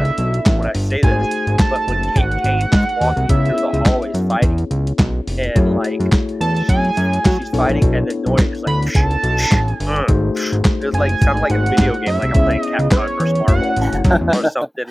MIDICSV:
0, 0, Header, 1, 5, 480
1, 0, Start_track
1, 0, Key_signature, 3, "minor"
1, 0, Tempo, 566038
1, 872, Time_signature, 4, 2, 24, 8
1, 12283, End_track
2, 0, Start_track
2, 0, Title_t, "Analog synth lead"
2, 0, Program_c, 0, 81
2, 0, Note_on_c, 0, 76, 97
2, 601, Note_off_c, 0, 76, 0
2, 880, Note_on_c, 0, 80, 115
2, 1323, Note_off_c, 0, 80, 0
2, 1356, Note_on_c, 0, 81, 105
2, 1836, Note_on_c, 0, 78, 114
2, 1849, Note_off_c, 0, 81, 0
2, 2794, Note_on_c, 0, 76, 102
2, 2807, Note_off_c, 0, 78, 0
2, 3513, Note_off_c, 0, 76, 0
2, 5433, Note_on_c, 0, 81, 113
2, 5655, Note_off_c, 0, 81, 0
2, 5676, Note_on_c, 0, 80, 118
2, 6600, Note_off_c, 0, 80, 0
2, 7355, Note_on_c, 0, 83, 104
2, 7462, Note_off_c, 0, 83, 0
2, 7597, Note_on_c, 0, 81, 125
2, 8207, Note_off_c, 0, 81, 0
2, 8207, Note_on_c, 0, 80, 125
2, 8520, Note_off_c, 0, 80, 0
2, 9280, Note_on_c, 0, 80, 116
2, 9761, Note_on_c, 0, 78, 114
2, 9774, Note_off_c, 0, 80, 0
2, 10236, Note_off_c, 0, 78, 0
2, 10240, Note_on_c, 0, 76, 123
2, 10706, Note_off_c, 0, 76, 0
2, 10706, Note_on_c, 0, 75, 123
2, 10922, Note_off_c, 0, 75, 0
2, 10956, Note_on_c, 0, 73, 88
2, 11400, Note_off_c, 0, 73, 0
2, 11434, Note_on_c, 0, 78, 101
2, 11879, Note_off_c, 0, 78, 0
2, 12283, End_track
3, 0, Start_track
3, 0, Title_t, "Tine electric piano"
3, 0, Program_c, 1, 4
3, 0, Note_on_c, 1, 59, 76
3, 0, Note_on_c, 1, 62, 70
3, 0, Note_on_c, 1, 64, 72
3, 0, Note_on_c, 1, 69, 71
3, 0, Note_on_c, 1, 74, 87
3, 594, Note_off_c, 1, 59, 0
3, 596, Note_off_c, 1, 62, 0
3, 598, Note_off_c, 1, 64, 0
3, 600, Note_off_c, 1, 69, 0
3, 601, Note_off_c, 1, 74, 0
3, 867, Note_on_c, 1, 57, 63
3, 871, Note_on_c, 1, 63, 57
3, 874, Note_on_c, 1, 66, 59
3, 876, Note_on_c, 1, 68, 60
3, 881, Note_on_c, 1, 72, 74
3, 2755, Note_off_c, 1, 57, 0
3, 2758, Note_off_c, 1, 63, 0
3, 2759, Note_off_c, 1, 66, 0
3, 2760, Note_off_c, 1, 68, 0
3, 2762, Note_off_c, 1, 72, 0
3, 2785, Note_on_c, 1, 59, 65
3, 2788, Note_on_c, 1, 61, 55
3, 2789, Note_on_c, 1, 64, 62
3, 2794, Note_on_c, 1, 68, 56
3, 2799, Note_on_c, 1, 73, 67
3, 4674, Note_off_c, 1, 59, 0
3, 4676, Note_off_c, 1, 61, 0
3, 4677, Note_off_c, 1, 64, 0
3, 4679, Note_off_c, 1, 68, 0
3, 4681, Note_off_c, 1, 73, 0
3, 4706, Note_on_c, 1, 57, 80
3, 4710, Note_on_c, 1, 64, 74
3, 4713, Note_on_c, 1, 66, 63
3, 4717, Note_on_c, 1, 68, 65
3, 4721, Note_on_c, 1, 73, 76
3, 6355, Note_off_c, 1, 57, 0
3, 6357, Note_off_c, 1, 64, 0
3, 6359, Note_off_c, 1, 66, 0
3, 6361, Note_off_c, 1, 68, 0
3, 6363, Note_off_c, 1, 73, 0
3, 6384, Note_on_c, 1, 59, 81
3, 6388, Note_on_c, 1, 62, 72
3, 6391, Note_on_c, 1, 64, 68
3, 6394, Note_on_c, 1, 69, 68
3, 6398, Note_on_c, 1, 73, 85
3, 8274, Note_off_c, 1, 59, 0
3, 8276, Note_off_c, 1, 62, 0
3, 8278, Note_off_c, 1, 64, 0
3, 8279, Note_off_c, 1, 69, 0
3, 8281, Note_off_c, 1, 73, 0
3, 8544, Note_on_c, 1, 57, 78
3, 8546, Note_on_c, 1, 63, 68
3, 8550, Note_on_c, 1, 66, 69
3, 8553, Note_on_c, 1, 68, 65
3, 8555, Note_on_c, 1, 72, 85
3, 9724, Note_off_c, 1, 57, 0
3, 9725, Note_off_c, 1, 63, 0
3, 9727, Note_off_c, 1, 66, 0
3, 9728, Note_off_c, 1, 68, 0
3, 9729, Note_off_c, 1, 72, 0
3, 9750, Note_on_c, 1, 63, 49
3, 9751, Note_on_c, 1, 57, 53
3, 9753, Note_on_c, 1, 66, 46
3, 9755, Note_on_c, 1, 68, 45
3, 9758, Note_on_c, 1, 72, 60
3, 10467, Note_on_c, 1, 59, 64
3, 10468, Note_off_c, 1, 68, 0
3, 10471, Note_off_c, 1, 57, 0
3, 10471, Note_off_c, 1, 63, 0
3, 10471, Note_on_c, 1, 61, 58
3, 10472, Note_off_c, 1, 66, 0
3, 10475, Note_off_c, 1, 72, 0
3, 10475, Note_on_c, 1, 64, 56
3, 10478, Note_on_c, 1, 68, 61
3, 10482, Note_on_c, 1, 73, 67
3, 11410, Note_off_c, 1, 59, 0
3, 11412, Note_off_c, 1, 61, 0
3, 11414, Note_off_c, 1, 64, 0
3, 11416, Note_off_c, 1, 68, 0
3, 11418, Note_off_c, 1, 73, 0
3, 11425, Note_on_c, 1, 57, 67
3, 11427, Note_on_c, 1, 61, 58
3, 11434, Note_on_c, 1, 64, 63
3, 11436, Note_on_c, 1, 66, 58
3, 11439, Note_on_c, 1, 73, 74
3, 12283, Note_off_c, 1, 57, 0
3, 12283, Note_off_c, 1, 61, 0
3, 12283, Note_off_c, 1, 64, 0
3, 12283, Note_off_c, 1, 66, 0
3, 12283, Note_off_c, 1, 73, 0
3, 12283, End_track
4, 0, Start_track
4, 0, Title_t, "Analog synth bass"
4, 0, Program_c, 2, 38
4, 0, Note_on_c, 2, 37, 102
4, 97, Note_off_c, 2, 37, 0
4, 155, Note_on_c, 2, 35, 105
4, 341, Note_off_c, 2, 35, 0
4, 391, Note_on_c, 2, 33, 101
4, 579, Note_off_c, 2, 33, 0
4, 633, Note_on_c, 2, 31, 102
4, 820, Note_off_c, 2, 31, 0
4, 872, Note_on_c, 2, 32, 123
4, 1059, Note_off_c, 2, 32, 0
4, 1247, Note_on_c, 2, 32, 96
4, 1329, Note_off_c, 2, 32, 0
4, 1591, Note_on_c, 2, 30, 97
4, 1779, Note_off_c, 2, 30, 0
4, 1830, Note_on_c, 2, 32, 106
4, 2018, Note_off_c, 2, 32, 0
4, 2071, Note_on_c, 2, 32, 104
4, 2258, Note_off_c, 2, 32, 0
4, 2310, Note_on_c, 2, 44, 103
4, 2415, Note_off_c, 2, 44, 0
4, 2551, Note_on_c, 2, 39, 93
4, 2656, Note_off_c, 2, 39, 0
4, 2684, Note_on_c, 2, 36, 96
4, 2767, Note_off_c, 2, 36, 0
4, 2792, Note_on_c, 2, 37, 120
4, 2979, Note_off_c, 2, 37, 0
4, 3165, Note_on_c, 2, 37, 103
4, 3248, Note_off_c, 2, 37, 0
4, 3513, Note_on_c, 2, 42, 87
4, 3700, Note_off_c, 2, 42, 0
4, 3750, Note_on_c, 2, 40, 113
4, 3938, Note_off_c, 2, 40, 0
4, 3992, Note_on_c, 2, 37, 99
4, 4179, Note_off_c, 2, 37, 0
4, 4230, Note_on_c, 2, 35, 102
4, 4418, Note_off_c, 2, 35, 0
4, 4473, Note_on_c, 2, 29, 95
4, 4660, Note_off_c, 2, 29, 0
4, 4713, Note_on_c, 2, 42, 110
4, 4900, Note_off_c, 2, 42, 0
4, 5087, Note_on_c, 2, 42, 99
4, 5169, Note_off_c, 2, 42, 0
4, 5432, Note_on_c, 2, 40, 87
4, 5619, Note_off_c, 2, 40, 0
4, 5671, Note_on_c, 2, 42, 101
4, 5858, Note_off_c, 2, 42, 0
4, 5913, Note_on_c, 2, 42, 107
4, 6099, Note_off_c, 2, 42, 0
4, 6151, Note_on_c, 2, 54, 104
4, 6256, Note_off_c, 2, 54, 0
4, 6388, Note_on_c, 2, 35, 94
4, 6494, Note_off_c, 2, 35, 0
4, 6522, Note_on_c, 2, 34, 95
4, 6606, Note_off_c, 2, 34, 0
4, 6631, Note_on_c, 2, 35, 119
4, 6818, Note_off_c, 2, 35, 0
4, 7006, Note_on_c, 2, 35, 102
4, 7088, Note_off_c, 2, 35, 0
4, 7350, Note_on_c, 2, 38, 93
4, 7538, Note_off_c, 2, 38, 0
4, 7589, Note_on_c, 2, 37, 104
4, 7778, Note_off_c, 2, 37, 0
4, 7831, Note_on_c, 2, 35, 106
4, 8018, Note_off_c, 2, 35, 0
4, 8072, Note_on_c, 2, 33, 107
4, 8259, Note_off_c, 2, 33, 0
4, 8313, Note_on_c, 2, 31, 102
4, 8499, Note_off_c, 2, 31, 0
4, 8553, Note_on_c, 2, 32, 127
4, 8739, Note_off_c, 2, 32, 0
4, 8925, Note_on_c, 2, 32, 100
4, 9008, Note_off_c, 2, 32, 0
4, 9272, Note_on_c, 2, 30, 106
4, 9459, Note_off_c, 2, 30, 0
4, 9511, Note_on_c, 2, 32, 90
4, 9699, Note_off_c, 2, 32, 0
4, 9750, Note_on_c, 2, 32, 109
4, 9938, Note_off_c, 2, 32, 0
4, 9992, Note_on_c, 2, 44, 112
4, 10097, Note_off_c, 2, 44, 0
4, 10233, Note_on_c, 2, 42, 95
4, 10337, Note_off_c, 2, 42, 0
4, 10368, Note_on_c, 2, 36, 98
4, 10449, Note_off_c, 2, 36, 0
4, 10472, Note_on_c, 2, 37, 114
4, 10659, Note_off_c, 2, 37, 0
4, 10845, Note_on_c, 2, 37, 102
4, 10928, Note_off_c, 2, 37, 0
4, 11193, Note_on_c, 2, 40, 87
4, 11380, Note_off_c, 2, 40, 0
4, 11431, Note_on_c, 2, 30, 117
4, 11536, Note_off_c, 2, 30, 0
4, 11674, Note_on_c, 2, 33, 106
4, 11778, Note_off_c, 2, 33, 0
4, 11809, Note_on_c, 2, 30, 98
4, 11890, Note_off_c, 2, 30, 0
4, 11911, Note_on_c, 2, 42, 120
4, 12016, Note_off_c, 2, 42, 0
4, 12050, Note_on_c, 2, 40, 96
4, 12131, Note_off_c, 2, 40, 0
4, 12283, End_track
5, 0, Start_track
5, 0, Title_t, "Drums"
5, 42, Note_on_c, 9, 42, 39
5, 127, Note_off_c, 9, 42, 0
5, 150, Note_on_c, 9, 42, 77
5, 235, Note_off_c, 9, 42, 0
5, 288, Note_on_c, 9, 42, 62
5, 373, Note_off_c, 9, 42, 0
5, 388, Note_on_c, 9, 39, 91
5, 388, Note_on_c, 9, 42, 81
5, 391, Note_on_c, 9, 36, 118
5, 392, Note_on_c, 9, 38, 117
5, 472, Note_off_c, 9, 39, 0
5, 473, Note_off_c, 9, 42, 0
5, 476, Note_off_c, 9, 36, 0
5, 477, Note_off_c, 9, 38, 0
5, 530, Note_on_c, 9, 42, 36
5, 615, Note_off_c, 9, 42, 0
5, 632, Note_on_c, 9, 46, 91
5, 717, Note_off_c, 9, 46, 0
5, 766, Note_on_c, 9, 42, 45
5, 851, Note_off_c, 9, 42, 0
5, 872, Note_on_c, 9, 36, 127
5, 872, Note_on_c, 9, 42, 98
5, 957, Note_off_c, 9, 36, 0
5, 957, Note_off_c, 9, 42, 0
5, 1113, Note_on_c, 9, 42, 84
5, 1198, Note_off_c, 9, 42, 0
5, 1249, Note_on_c, 9, 42, 53
5, 1334, Note_off_c, 9, 42, 0
5, 1348, Note_on_c, 9, 39, 96
5, 1349, Note_on_c, 9, 36, 126
5, 1351, Note_on_c, 9, 42, 104
5, 1352, Note_on_c, 9, 38, 124
5, 1432, Note_off_c, 9, 39, 0
5, 1434, Note_off_c, 9, 36, 0
5, 1435, Note_off_c, 9, 42, 0
5, 1437, Note_off_c, 9, 38, 0
5, 1490, Note_on_c, 9, 42, 42
5, 1574, Note_off_c, 9, 42, 0
5, 1595, Note_on_c, 9, 42, 75
5, 1680, Note_off_c, 9, 42, 0
5, 1724, Note_on_c, 9, 42, 59
5, 1809, Note_off_c, 9, 42, 0
5, 1830, Note_on_c, 9, 36, 103
5, 1831, Note_on_c, 9, 42, 93
5, 1915, Note_off_c, 9, 36, 0
5, 1916, Note_off_c, 9, 42, 0
5, 1963, Note_on_c, 9, 42, 39
5, 2048, Note_off_c, 9, 42, 0
5, 2072, Note_on_c, 9, 42, 75
5, 2157, Note_off_c, 9, 42, 0
5, 2211, Note_on_c, 9, 42, 64
5, 2295, Note_off_c, 9, 42, 0
5, 2311, Note_on_c, 9, 36, 105
5, 2311, Note_on_c, 9, 39, 89
5, 2311, Note_on_c, 9, 42, 87
5, 2315, Note_on_c, 9, 38, 108
5, 2395, Note_off_c, 9, 39, 0
5, 2396, Note_off_c, 9, 36, 0
5, 2396, Note_off_c, 9, 42, 0
5, 2400, Note_off_c, 9, 38, 0
5, 2451, Note_on_c, 9, 42, 39
5, 2536, Note_off_c, 9, 42, 0
5, 2556, Note_on_c, 9, 46, 82
5, 2641, Note_off_c, 9, 46, 0
5, 2689, Note_on_c, 9, 42, 45
5, 2773, Note_off_c, 9, 42, 0
5, 2792, Note_on_c, 9, 36, 122
5, 2792, Note_on_c, 9, 42, 112
5, 2877, Note_off_c, 9, 36, 0
5, 2877, Note_off_c, 9, 42, 0
5, 2929, Note_on_c, 9, 42, 39
5, 3014, Note_off_c, 9, 42, 0
5, 3034, Note_on_c, 9, 42, 89
5, 3119, Note_off_c, 9, 42, 0
5, 3170, Note_on_c, 9, 42, 53
5, 3255, Note_off_c, 9, 42, 0
5, 3269, Note_on_c, 9, 36, 108
5, 3269, Note_on_c, 9, 39, 97
5, 3271, Note_on_c, 9, 42, 97
5, 3273, Note_on_c, 9, 38, 127
5, 3353, Note_off_c, 9, 39, 0
5, 3354, Note_off_c, 9, 36, 0
5, 3356, Note_off_c, 9, 42, 0
5, 3358, Note_off_c, 9, 38, 0
5, 3410, Note_on_c, 9, 42, 38
5, 3495, Note_off_c, 9, 42, 0
5, 3516, Note_on_c, 9, 42, 80
5, 3601, Note_off_c, 9, 42, 0
5, 3647, Note_on_c, 9, 42, 64
5, 3732, Note_off_c, 9, 42, 0
5, 3750, Note_on_c, 9, 36, 120
5, 3753, Note_on_c, 9, 42, 110
5, 3835, Note_off_c, 9, 36, 0
5, 3838, Note_off_c, 9, 42, 0
5, 3885, Note_on_c, 9, 42, 39
5, 3969, Note_off_c, 9, 42, 0
5, 3993, Note_on_c, 9, 42, 77
5, 4078, Note_off_c, 9, 42, 0
5, 4131, Note_on_c, 9, 42, 65
5, 4216, Note_off_c, 9, 42, 0
5, 4230, Note_on_c, 9, 39, 90
5, 4231, Note_on_c, 9, 36, 116
5, 4231, Note_on_c, 9, 42, 85
5, 4234, Note_on_c, 9, 38, 104
5, 4315, Note_off_c, 9, 39, 0
5, 4316, Note_off_c, 9, 36, 0
5, 4316, Note_off_c, 9, 42, 0
5, 4319, Note_off_c, 9, 38, 0
5, 4473, Note_on_c, 9, 46, 80
5, 4558, Note_off_c, 9, 46, 0
5, 4609, Note_on_c, 9, 42, 49
5, 4694, Note_off_c, 9, 42, 0
5, 4713, Note_on_c, 9, 36, 127
5, 4714, Note_on_c, 9, 42, 100
5, 4798, Note_off_c, 9, 36, 0
5, 4799, Note_off_c, 9, 42, 0
5, 4955, Note_on_c, 9, 42, 88
5, 5040, Note_off_c, 9, 42, 0
5, 5092, Note_on_c, 9, 42, 51
5, 5176, Note_off_c, 9, 42, 0
5, 5190, Note_on_c, 9, 36, 112
5, 5190, Note_on_c, 9, 39, 98
5, 5193, Note_on_c, 9, 42, 103
5, 5194, Note_on_c, 9, 38, 127
5, 5274, Note_off_c, 9, 39, 0
5, 5275, Note_off_c, 9, 36, 0
5, 5277, Note_off_c, 9, 42, 0
5, 5279, Note_off_c, 9, 38, 0
5, 5332, Note_on_c, 9, 42, 34
5, 5417, Note_off_c, 9, 42, 0
5, 5437, Note_on_c, 9, 42, 81
5, 5522, Note_off_c, 9, 42, 0
5, 5567, Note_on_c, 9, 42, 56
5, 5652, Note_off_c, 9, 42, 0
5, 5671, Note_on_c, 9, 36, 105
5, 5673, Note_on_c, 9, 42, 103
5, 5756, Note_off_c, 9, 36, 0
5, 5758, Note_off_c, 9, 42, 0
5, 5805, Note_on_c, 9, 42, 33
5, 5890, Note_off_c, 9, 42, 0
5, 5912, Note_on_c, 9, 42, 82
5, 5997, Note_off_c, 9, 42, 0
5, 6050, Note_on_c, 9, 42, 64
5, 6134, Note_off_c, 9, 42, 0
5, 6149, Note_on_c, 9, 39, 86
5, 6149, Note_on_c, 9, 42, 79
5, 6151, Note_on_c, 9, 36, 120
5, 6153, Note_on_c, 9, 38, 110
5, 6233, Note_off_c, 9, 39, 0
5, 6234, Note_off_c, 9, 42, 0
5, 6236, Note_off_c, 9, 36, 0
5, 6238, Note_off_c, 9, 38, 0
5, 6290, Note_on_c, 9, 42, 38
5, 6374, Note_off_c, 9, 42, 0
5, 6393, Note_on_c, 9, 46, 83
5, 6478, Note_off_c, 9, 46, 0
5, 6524, Note_on_c, 9, 42, 47
5, 6609, Note_off_c, 9, 42, 0
5, 6631, Note_on_c, 9, 42, 100
5, 6632, Note_on_c, 9, 36, 126
5, 6716, Note_off_c, 9, 36, 0
5, 6716, Note_off_c, 9, 42, 0
5, 6871, Note_on_c, 9, 42, 78
5, 6956, Note_off_c, 9, 42, 0
5, 7008, Note_on_c, 9, 42, 55
5, 7093, Note_off_c, 9, 42, 0
5, 7108, Note_on_c, 9, 39, 93
5, 7109, Note_on_c, 9, 36, 117
5, 7111, Note_on_c, 9, 42, 104
5, 7112, Note_on_c, 9, 38, 118
5, 7192, Note_off_c, 9, 39, 0
5, 7194, Note_off_c, 9, 36, 0
5, 7195, Note_off_c, 9, 42, 0
5, 7197, Note_off_c, 9, 38, 0
5, 7248, Note_on_c, 9, 42, 35
5, 7333, Note_off_c, 9, 42, 0
5, 7354, Note_on_c, 9, 42, 73
5, 7439, Note_off_c, 9, 42, 0
5, 7484, Note_on_c, 9, 42, 62
5, 7568, Note_off_c, 9, 42, 0
5, 7590, Note_on_c, 9, 36, 112
5, 7591, Note_on_c, 9, 42, 99
5, 7675, Note_off_c, 9, 36, 0
5, 7675, Note_off_c, 9, 42, 0
5, 7723, Note_on_c, 9, 42, 37
5, 7808, Note_off_c, 9, 42, 0
5, 7832, Note_on_c, 9, 42, 75
5, 7917, Note_off_c, 9, 42, 0
5, 7969, Note_on_c, 9, 42, 62
5, 8054, Note_off_c, 9, 42, 0
5, 8068, Note_on_c, 9, 39, 95
5, 8069, Note_on_c, 9, 42, 87
5, 8071, Note_on_c, 9, 36, 115
5, 8073, Note_on_c, 9, 38, 118
5, 8153, Note_off_c, 9, 39, 0
5, 8154, Note_off_c, 9, 42, 0
5, 8155, Note_off_c, 9, 36, 0
5, 8158, Note_off_c, 9, 38, 0
5, 8209, Note_on_c, 9, 42, 39
5, 8294, Note_off_c, 9, 42, 0
5, 8313, Note_on_c, 9, 46, 78
5, 8398, Note_off_c, 9, 46, 0
5, 8448, Note_on_c, 9, 42, 45
5, 8532, Note_off_c, 9, 42, 0
5, 8551, Note_on_c, 9, 42, 111
5, 8552, Note_on_c, 9, 36, 127
5, 8635, Note_off_c, 9, 42, 0
5, 8637, Note_off_c, 9, 36, 0
5, 8793, Note_on_c, 9, 42, 86
5, 8878, Note_off_c, 9, 42, 0
5, 8929, Note_on_c, 9, 42, 56
5, 9013, Note_off_c, 9, 42, 0
5, 9028, Note_on_c, 9, 39, 106
5, 9030, Note_on_c, 9, 36, 120
5, 9031, Note_on_c, 9, 42, 97
5, 9032, Note_on_c, 9, 38, 122
5, 9112, Note_off_c, 9, 39, 0
5, 9114, Note_off_c, 9, 36, 0
5, 9115, Note_off_c, 9, 42, 0
5, 9117, Note_off_c, 9, 38, 0
5, 9172, Note_on_c, 9, 42, 40
5, 9256, Note_off_c, 9, 42, 0
5, 9277, Note_on_c, 9, 42, 75
5, 9362, Note_off_c, 9, 42, 0
5, 9406, Note_on_c, 9, 42, 59
5, 9491, Note_off_c, 9, 42, 0
5, 9511, Note_on_c, 9, 36, 113
5, 9511, Note_on_c, 9, 42, 108
5, 9596, Note_off_c, 9, 36, 0
5, 9596, Note_off_c, 9, 42, 0
5, 9642, Note_on_c, 9, 42, 36
5, 9726, Note_off_c, 9, 42, 0
5, 9750, Note_on_c, 9, 42, 81
5, 9834, Note_off_c, 9, 42, 0
5, 9890, Note_on_c, 9, 42, 64
5, 9974, Note_off_c, 9, 42, 0
5, 9987, Note_on_c, 9, 39, 90
5, 9988, Note_on_c, 9, 42, 84
5, 9991, Note_on_c, 9, 36, 100
5, 9992, Note_on_c, 9, 38, 119
5, 10072, Note_off_c, 9, 39, 0
5, 10073, Note_off_c, 9, 42, 0
5, 10076, Note_off_c, 9, 36, 0
5, 10076, Note_off_c, 9, 38, 0
5, 10126, Note_on_c, 9, 42, 39
5, 10211, Note_off_c, 9, 42, 0
5, 10230, Note_on_c, 9, 46, 85
5, 10315, Note_off_c, 9, 46, 0
5, 10364, Note_on_c, 9, 42, 47
5, 10449, Note_off_c, 9, 42, 0
5, 10468, Note_on_c, 9, 42, 102
5, 10471, Note_on_c, 9, 36, 112
5, 10553, Note_off_c, 9, 42, 0
5, 10556, Note_off_c, 9, 36, 0
5, 10606, Note_on_c, 9, 42, 37
5, 10690, Note_off_c, 9, 42, 0
5, 10712, Note_on_c, 9, 42, 77
5, 10797, Note_off_c, 9, 42, 0
5, 10849, Note_on_c, 9, 42, 53
5, 10934, Note_off_c, 9, 42, 0
5, 10948, Note_on_c, 9, 39, 97
5, 10950, Note_on_c, 9, 36, 115
5, 10951, Note_on_c, 9, 42, 102
5, 10953, Note_on_c, 9, 38, 118
5, 11033, Note_off_c, 9, 39, 0
5, 11035, Note_off_c, 9, 36, 0
5, 11036, Note_off_c, 9, 42, 0
5, 11037, Note_off_c, 9, 38, 0
5, 11088, Note_on_c, 9, 42, 40
5, 11173, Note_off_c, 9, 42, 0
5, 11195, Note_on_c, 9, 42, 78
5, 11279, Note_off_c, 9, 42, 0
5, 11324, Note_on_c, 9, 42, 61
5, 11409, Note_off_c, 9, 42, 0
5, 11430, Note_on_c, 9, 36, 104
5, 11430, Note_on_c, 9, 42, 104
5, 11515, Note_off_c, 9, 36, 0
5, 11515, Note_off_c, 9, 42, 0
5, 11562, Note_on_c, 9, 42, 38
5, 11647, Note_off_c, 9, 42, 0
5, 11672, Note_on_c, 9, 42, 79
5, 11757, Note_off_c, 9, 42, 0
5, 11809, Note_on_c, 9, 42, 65
5, 11894, Note_off_c, 9, 42, 0
5, 11909, Note_on_c, 9, 42, 85
5, 11911, Note_on_c, 9, 36, 113
5, 11912, Note_on_c, 9, 38, 61
5, 11994, Note_off_c, 9, 42, 0
5, 11996, Note_off_c, 9, 36, 0
5, 11997, Note_off_c, 9, 38, 0
5, 12151, Note_on_c, 9, 38, 94
5, 12152, Note_on_c, 9, 46, 79
5, 12236, Note_off_c, 9, 38, 0
5, 12237, Note_off_c, 9, 46, 0
5, 12283, End_track
0, 0, End_of_file